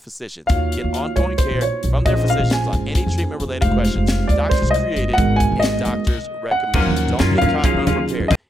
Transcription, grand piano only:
0.47 F5
1.16 C#5
1.38 C5
1.62 C#5
2.06 D#5
2.30 F5
2.53 G#5
3.61 F5
4.28 D5
4.50 C5
4.71 D#5
5.14 F#5
5.36 G#5
5.60 D#5
6.51 F#5
7.38 F5
8.28 D#5

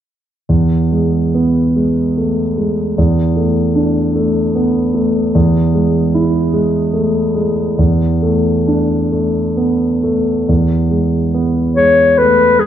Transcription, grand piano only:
0.49 E2
0.91 G#3
1.35 B3
1.76 G#3
2.17 A3
2.58 G#3
2.98 E2
3.36 A3
3.75 D4
4.15 A3
4.55 B3
4.94 A3
5.35 E2
5.75 G#3
6.15 E4
6.54 G#3
6.93 A3
7.35 G#3
7.78 E2
8.22 A3
8.67 D4
9.12 A3
9.57 B3
10.03 A3
10.49 E2
10.91 G#3
11.34 B3
11.77 G#3
12.19 A3
12.59 G#3

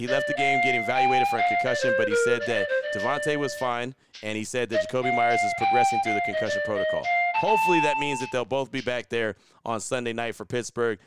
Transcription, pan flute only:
0.08 D5
0.37 F5
0.94 G5
1.37 F5
1.66 D5
1.80 C5
2.10 A#4
2.40 D5
2.48 F5
2.53 D5
2.69 C5
2.82 D5
4.74 D#5
5.03 F5
5.60 G5
6.05 F5
6.32 D#5
6.46 D5
6.74 D#5
7.03 F5
7.34 A5
7.47 A5

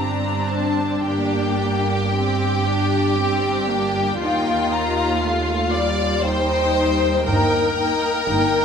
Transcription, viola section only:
Already playing: C4 D4
1.08 A#3
1.62 A#3
2.16 C4
2.67 D4
3.19 C4 D4
3.70 A#3
4.21 A#3 D#4
5.21 A3 F4
5.74 G3
6.25 G3 D#4
7.25 A#3 D#4
7.77 A#3 D#4
8.27 A#3 D#4

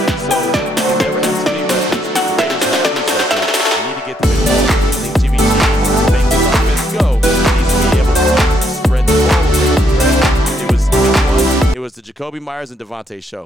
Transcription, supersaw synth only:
0.08 G3 B3 E4 G4 B4
0.54 F#3 A3 D4 F#4 A4
0.77 F#3 A3 D4 F#4 C5
1.00 F#3 A3 D4 F#4 A4
1.46 F#3 A3 D4 F#4 A4
1.69 F#3 A3 D4 F#4 C5
1.92 F#3 A3 D4 F#4 A4
2.38 F#3 A3 D4 F#4 A4
2.62 F#3 A3 D4 F#4 C5
2.85 F#3 A3 D4 F#4 A4
3.08 F#3 A3 D4 F#4 C5
3.31 A3 A4
3.54 F#3 A3 D4 F#4 A4
4.23 A3 B3 D4 G4 A4
4.46 A3 B3 D4 G4 D5
4.69 A3 B3 D4 G4 A4
5.38 A3 B3 D4 G4 A4
5.62 A3 B3 D4 G4
6.08 G3 B3 E4 G4 B4
6.31 G3 B3 E4 G4 E5
6.54 G3 B3 E4 G4 A4
7.23 G3 B3 E4 G4 B4
7.92 F#3 A3 D4 A4
8.15 F#3 A3 D4 F#4 C5
8.38 F#3 A3 D4 F#4 A4
9.08 F#3 A3 D4 F#4 A4
9.31 F#3 A3 D4 F#4 A4
9.77 G3
10.00 G3 C4 D4 E4 C5
10.23 G3 C4 G4
10.92 G3 C4 D4 E4 G4
11.62 A3 D4 A4

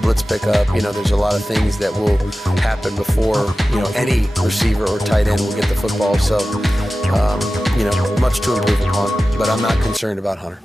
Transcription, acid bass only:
0.17 G#2
0.29 F#2
0.42 G#2
0.68 F#2
0.80 G#2
1.05 G#2
1.18 F#2
1.31 G#2
1.56 F#2
1.69 G#2
1.95 G#2
2.07 F#2
2.20 G#2
2.46 F#2
2.58 G#2
2.83 G#2
2.96 F#2
3.09 G#2
3.34 C#3
3.47 F#2
3.73 G#3
3.85 G#2
3.98 C#3
4.11 G#2
4.36 F#2
4.49 G#2
4.74 G#2
4.87 F#2
5.00 G#2
5.25 F#2
5.38 G#2
5.63 G#2
5.76 F#2
5.89 G#2
6.14 F#2
6.27 G#2
6.52 G#2
6.65 F#2
6.78 G#2
7.03 F#2
7.16 G#2
7.41 G#2
7.54 F#2
7.66 G#2
7.92 F#2
8.05 G#2
8.30 G#2
8.43 F#2
8.56 G#2
8.81 F#2
8.94 G#2
9.19 G#2
9.32 F#2
9.44 G#2
9.70 F#2
9.83 G#2

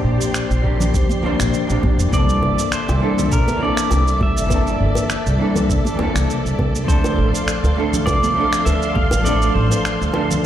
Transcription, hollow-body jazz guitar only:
Already playing: F3 A#3 C4 D4 G4
0.62 F3 A#3 C4 D4 G4
1.22 F3 A#3 C4 D4
1.26 C5
1.67 F3 A#3 C4 D4
1.71 G4
2.09 E3 A#3
2.13 C4 D4 A4
3.00 E3 A#3 C4 D4 A4
3.57 E3 A#3 C4
3.63 D4 A4
4.46 E3 A#3 C4
4.52 D4 A4
5.38 E3 A#3 C4 D4
5.42 A4
5.95 E3 A#3
5.99 C4 D4
6.03 A4
6.84 F3 A3 C4
6.90 D4 A4
7.76 F3 A3 C4 D4 A4
8.33 F3 A3 C4
8.38 D4 A4
9.21 F3 A3
9.25 C4 D4 A4
10.12 F3 A3 C4 D4
10.16 A4

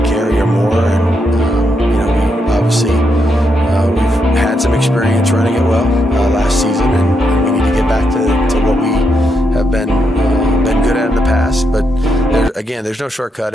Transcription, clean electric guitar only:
Already playing: A#2 F3 A3 D4
0.30 A#2 F3 A3 D4
0.71 A#2 F3 A3 D4
1.11 A#2 F3 A3 D4
1.38 A#2 F3 A3 D4
1.78 A#2 F3 A3 D4
2.06 A#2 F3 A3 D4
2.46 A#2 F3 A3 D4
2.87 A#2 F3 A3 D4
3.28 A#2 F3 A3 D4
3.55 A#2 F3 A3 D4
3.95 A#2 F3 A3 D4
4.22 C3 G3 A#3 E4
4.63 C3 G3 A#3 E4
5.02 C3 G3 A#3 E4
5.44 C3 G3 A#3 E4
5.71 C3 G3 A#3 E4
6.11 C3 G3 A#3 E4
6.38 F3 C4 D4 A4
6.78 F3 C4 D4 A4
7.19 F3 C4 D4 A4
7.60 F3 C4 D4 A4
7.87 F3 C4 D4 A4
8.27 F3 C4 D4 A4
8.54 D3 F3 C4 E4
8.93 F3 C4 E4
9.87 D3 F3 C4 E4
10.15 D3 F3 C4 E4
10.42 D3 F3 C4 E4
10.69 D3 F3 C4 E4
11.10 F3 C4 E4
12.03 D3 F3 C4 E4
12.30 D3 F3 C4 E4

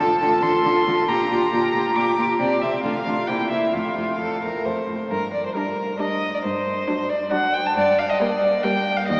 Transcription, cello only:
0.21 D3
0.42 D3
0.64 D3
0.87 D3
1.08 A#2
1.30 A#2
1.52 A#2
1.74 A#2
1.96 A#2
2.18 A#2
2.39 C3
2.61 C3
2.84 D3
3.06 D3
3.28 C3
3.51 C3
3.74 F2
3.97 F2
4.19 F2
4.42 F2
4.65 F2
4.88 F2
5.11 G2
6.45 G2
7.77 G2
9.09 D#2

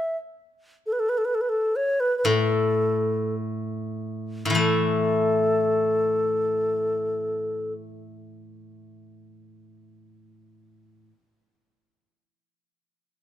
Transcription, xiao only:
Already playing: E5
0.86 A4
0.93 B4
0.99 A4
1.09 B4
1.18 A4
1.25 B4
1.35 A4
1.41 B4
1.49 A4
1.76 C#5
2.00 B4
2.18 B4
2.26 A4
4.57 A4

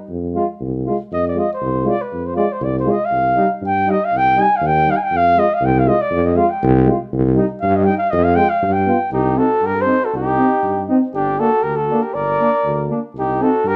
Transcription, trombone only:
0.35 F4
0.85 F4
1.36 F4
1.85 F4
2.34 F4
2.85 F4
3.36 D#4
3.87 D#4
4.36 D#4
4.87 D#4
5.35 F4
5.86 F4
6.37 F4
6.88 F4
7.36 D#4
7.87 D#4
8.37 F4
8.87 F4
9.38 D#4
9.87 D#4
10.38 D#4
10.88 D#4
11.38 D4
11.91 D4
12.40 D4
12.89 D4
13.39 D#4

